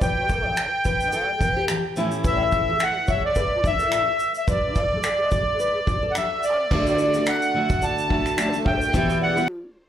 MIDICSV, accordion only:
0, 0, Header, 1, 2, 480
1, 0, Start_track
1, 0, Key_signature, 2, "major"
1, 0, Tempo, 557621
1, 14, Time_signature, 4, 2, 24, 8
1, 8161, End_track
2, 0, Start_track
2, 0, Title_t, "Accordion"
2, 0, Program_c, 0, 21
2, 18, Note_on_c, 0, 79, 102
2, 1422, Note_off_c, 0, 79, 0
2, 1951, Note_on_c, 0, 76, 94
2, 2434, Note_on_c, 0, 78, 100
2, 2437, Note_off_c, 0, 76, 0
2, 2665, Note_on_c, 0, 76, 86
2, 2671, Note_off_c, 0, 78, 0
2, 2783, Note_off_c, 0, 76, 0
2, 2803, Note_on_c, 0, 74, 87
2, 3153, Note_off_c, 0, 74, 0
2, 3155, Note_on_c, 0, 76, 86
2, 3722, Note_off_c, 0, 76, 0
2, 3767, Note_on_c, 0, 76, 65
2, 3858, Note_off_c, 0, 76, 0
2, 3872, Note_on_c, 0, 74, 80
2, 5263, Note_on_c, 0, 78, 66
2, 5270, Note_off_c, 0, 74, 0
2, 5306, Note_off_c, 0, 78, 0
2, 5314, Note_on_c, 0, 76, 78
2, 5548, Note_on_c, 0, 74, 87
2, 5552, Note_off_c, 0, 76, 0
2, 6022, Note_off_c, 0, 74, 0
2, 6035, Note_on_c, 0, 74, 82
2, 6269, Note_on_c, 0, 78, 94
2, 6272, Note_off_c, 0, 74, 0
2, 6747, Note_on_c, 0, 81, 105
2, 6757, Note_off_c, 0, 78, 0
2, 7216, Note_off_c, 0, 81, 0
2, 7229, Note_on_c, 0, 81, 86
2, 7446, Note_off_c, 0, 81, 0
2, 7461, Note_on_c, 0, 79, 94
2, 7905, Note_off_c, 0, 79, 0
2, 7942, Note_on_c, 0, 78, 97
2, 8161, Note_off_c, 0, 78, 0
2, 8161, End_track
0, 0, End_of_file